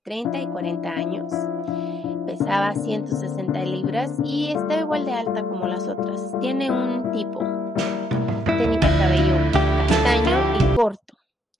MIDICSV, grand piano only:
0, 0, Header, 1, 2, 480
1, 0, Start_track
1, 0, Key_signature, -1, "minor"
1, 0, Tempo, 713436
1, 170, Time_signature, 6, 3, 24, 8
1, 7243, End_track
2, 0, Start_track
2, 0, Title_t, "Grand piano"
2, 0, Program_c, 0, 0
2, 166, Note_on_c, 0, 53, 47
2, 167, Note_on_c, 0, 62, 46
2, 170, Note_on_c, 0, 64, 52
2, 343, Note_off_c, 0, 53, 0
2, 344, Note_off_c, 0, 62, 0
2, 345, Note_off_c, 0, 64, 0
2, 406, Note_on_c, 0, 53, 36
2, 408, Note_on_c, 0, 62, 36
2, 410, Note_on_c, 0, 64, 43
2, 584, Note_off_c, 0, 53, 0
2, 585, Note_off_c, 0, 62, 0
2, 585, Note_off_c, 0, 64, 0
2, 647, Note_on_c, 0, 53, 45
2, 649, Note_on_c, 0, 62, 37
2, 651, Note_on_c, 0, 64, 47
2, 825, Note_off_c, 0, 53, 0
2, 825, Note_off_c, 0, 62, 0
2, 827, Note_off_c, 0, 64, 0
2, 883, Note_on_c, 0, 53, 53
2, 886, Note_on_c, 0, 62, 42
2, 890, Note_on_c, 0, 64, 59
2, 1063, Note_off_c, 0, 53, 0
2, 1064, Note_off_c, 0, 62, 0
2, 1067, Note_off_c, 0, 64, 0
2, 1127, Note_on_c, 0, 53, 42
2, 1128, Note_on_c, 0, 62, 35
2, 1129, Note_on_c, 0, 64, 49
2, 1305, Note_off_c, 0, 53, 0
2, 1306, Note_off_c, 0, 62, 0
2, 1306, Note_off_c, 0, 64, 0
2, 1369, Note_on_c, 0, 53, 40
2, 1369, Note_on_c, 0, 62, 38
2, 1370, Note_on_c, 0, 64, 43
2, 1547, Note_off_c, 0, 53, 0
2, 1547, Note_off_c, 0, 62, 0
2, 1547, Note_off_c, 0, 64, 0
2, 1615, Note_on_c, 0, 50, 46
2, 1616, Note_on_c, 0, 58, 52
2, 1618, Note_on_c, 0, 60, 50
2, 1618, Note_on_c, 0, 62, 58
2, 1790, Note_off_c, 0, 50, 0
2, 1790, Note_off_c, 0, 58, 0
2, 1792, Note_off_c, 0, 60, 0
2, 1792, Note_off_c, 0, 62, 0
2, 1852, Note_on_c, 0, 50, 37
2, 1854, Note_on_c, 0, 58, 41
2, 1856, Note_on_c, 0, 60, 35
2, 1857, Note_on_c, 0, 62, 45
2, 2029, Note_off_c, 0, 50, 0
2, 2030, Note_off_c, 0, 58, 0
2, 2031, Note_off_c, 0, 60, 0
2, 2032, Note_off_c, 0, 62, 0
2, 2096, Note_on_c, 0, 50, 45
2, 2097, Note_on_c, 0, 58, 40
2, 2098, Note_on_c, 0, 60, 42
2, 2100, Note_on_c, 0, 62, 46
2, 2271, Note_off_c, 0, 50, 0
2, 2271, Note_off_c, 0, 58, 0
2, 2272, Note_off_c, 0, 60, 0
2, 2273, Note_off_c, 0, 62, 0
2, 2339, Note_on_c, 0, 50, 52
2, 2341, Note_on_c, 0, 58, 50
2, 2341, Note_on_c, 0, 60, 48
2, 2342, Note_on_c, 0, 62, 61
2, 2513, Note_off_c, 0, 50, 0
2, 2514, Note_off_c, 0, 58, 0
2, 2514, Note_off_c, 0, 60, 0
2, 2515, Note_off_c, 0, 62, 0
2, 2577, Note_on_c, 0, 50, 41
2, 2578, Note_on_c, 0, 58, 38
2, 2582, Note_on_c, 0, 60, 40
2, 2582, Note_on_c, 0, 62, 52
2, 2752, Note_off_c, 0, 50, 0
2, 2753, Note_off_c, 0, 58, 0
2, 2754, Note_off_c, 0, 60, 0
2, 2754, Note_off_c, 0, 62, 0
2, 2814, Note_on_c, 0, 50, 43
2, 2814, Note_on_c, 0, 58, 40
2, 2817, Note_on_c, 0, 60, 35
2, 2820, Note_on_c, 0, 62, 49
2, 2991, Note_off_c, 0, 50, 0
2, 2991, Note_off_c, 0, 58, 0
2, 2992, Note_off_c, 0, 60, 0
2, 2994, Note_off_c, 0, 62, 0
2, 3056, Note_on_c, 0, 55, 56
2, 3060, Note_on_c, 0, 57, 53
2, 3061, Note_on_c, 0, 65, 54
2, 3232, Note_off_c, 0, 55, 0
2, 3234, Note_off_c, 0, 57, 0
2, 3234, Note_off_c, 0, 65, 0
2, 3299, Note_on_c, 0, 55, 43
2, 3302, Note_on_c, 0, 57, 41
2, 3306, Note_on_c, 0, 65, 49
2, 3474, Note_off_c, 0, 55, 0
2, 3475, Note_off_c, 0, 57, 0
2, 3477, Note_off_c, 0, 65, 0
2, 3538, Note_on_c, 0, 57, 46
2, 3539, Note_on_c, 0, 55, 50
2, 3543, Note_on_c, 0, 65, 57
2, 3713, Note_off_c, 0, 57, 0
2, 3714, Note_off_c, 0, 55, 0
2, 3716, Note_off_c, 0, 65, 0
2, 3780, Note_on_c, 0, 55, 55
2, 3782, Note_on_c, 0, 57, 45
2, 3785, Note_on_c, 0, 65, 58
2, 3954, Note_off_c, 0, 55, 0
2, 3955, Note_off_c, 0, 57, 0
2, 3956, Note_off_c, 0, 65, 0
2, 4021, Note_on_c, 0, 55, 43
2, 4023, Note_on_c, 0, 57, 41
2, 4026, Note_on_c, 0, 65, 48
2, 4195, Note_off_c, 0, 55, 0
2, 4196, Note_off_c, 0, 57, 0
2, 4197, Note_off_c, 0, 65, 0
2, 4258, Note_on_c, 0, 55, 50
2, 4261, Note_on_c, 0, 57, 46
2, 4261, Note_on_c, 0, 65, 47
2, 4433, Note_off_c, 0, 55, 0
2, 4434, Note_off_c, 0, 57, 0
2, 4435, Note_off_c, 0, 65, 0
2, 4497, Note_on_c, 0, 55, 58
2, 4500, Note_on_c, 0, 58, 54
2, 4500, Note_on_c, 0, 64, 61
2, 4673, Note_off_c, 0, 55, 0
2, 4674, Note_off_c, 0, 58, 0
2, 4674, Note_off_c, 0, 64, 0
2, 4734, Note_on_c, 0, 55, 43
2, 4736, Note_on_c, 0, 58, 40
2, 4740, Note_on_c, 0, 64, 52
2, 4911, Note_off_c, 0, 55, 0
2, 4912, Note_off_c, 0, 58, 0
2, 4914, Note_off_c, 0, 64, 0
2, 4977, Note_on_c, 0, 55, 50
2, 4979, Note_on_c, 0, 58, 42
2, 4979, Note_on_c, 0, 64, 61
2, 5152, Note_off_c, 0, 55, 0
2, 5153, Note_off_c, 0, 58, 0
2, 5153, Note_off_c, 0, 64, 0
2, 5216, Note_on_c, 0, 55, 62
2, 5220, Note_on_c, 0, 64, 62
2, 5221, Note_on_c, 0, 58, 52
2, 5392, Note_off_c, 0, 55, 0
2, 5394, Note_off_c, 0, 58, 0
2, 5394, Note_off_c, 0, 64, 0
2, 5454, Note_on_c, 0, 55, 45
2, 5455, Note_on_c, 0, 58, 43
2, 5456, Note_on_c, 0, 64, 51
2, 5630, Note_off_c, 0, 55, 0
2, 5631, Note_off_c, 0, 58, 0
2, 5631, Note_off_c, 0, 64, 0
2, 5693, Note_on_c, 0, 55, 50
2, 5694, Note_on_c, 0, 58, 45
2, 5699, Note_on_c, 0, 64, 52
2, 5869, Note_off_c, 0, 55, 0
2, 5870, Note_off_c, 0, 58, 0
2, 5873, Note_off_c, 0, 64, 0
2, 5937, Note_on_c, 0, 53, 88
2, 5940, Note_on_c, 0, 62, 75
2, 5943, Note_on_c, 0, 64, 88
2, 6111, Note_off_c, 0, 53, 0
2, 6113, Note_off_c, 0, 62, 0
2, 6114, Note_off_c, 0, 64, 0
2, 6174, Note_on_c, 0, 53, 63
2, 6174, Note_on_c, 0, 62, 60
2, 6179, Note_on_c, 0, 64, 69
2, 6349, Note_off_c, 0, 53, 0
2, 6350, Note_off_c, 0, 62, 0
2, 6352, Note_off_c, 0, 64, 0
2, 6415, Note_on_c, 0, 62, 61
2, 6416, Note_on_c, 0, 53, 64
2, 6419, Note_on_c, 0, 64, 73
2, 6590, Note_off_c, 0, 53, 0
2, 6590, Note_off_c, 0, 62, 0
2, 6592, Note_off_c, 0, 64, 0
2, 6655, Note_on_c, 0, 53, 71
2, 6655, Note_on_c, 0, 62, 74
2, 6658, Note_on_c, 0, 64, 83
2, 6829, Note_off_c, 0, 53, 0
2, 6829, Note_off_c, 0, 62, 0
2, 6831, Note_off_c, 0, 64, 0
2, 6890, Note_on_c, 0, 53, 72
2, 6892, Note_on_c, 0, 62, 53
2, 6894, Note_on_c, 0, 64, 71
2, 7066, Note_off_c, 0, 53, 0
2, 7067, Note_off_c, 0, 62, 0
2, 7068, Note_off_c, 0, 64, 0
2, 7135, Note_on_c, 0, 53, 59
2, 7135, Note_on_c, 0, 62, 58
2, 7138, Note_on_c, 0, 64, 71
2, 7243, Note_off_c, 0, 53, 0
2, 7243, Note_off_c, 0, 62, 0
2, 7243, Note_off_c, 0, 64, 0
2, 7243, End_track
0, 0, End_of_file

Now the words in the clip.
30 y 40 años, pesaba 160 libras y estaba igual de alta como las otras. Tiene un tipo. Tenía cabello castaño y corto.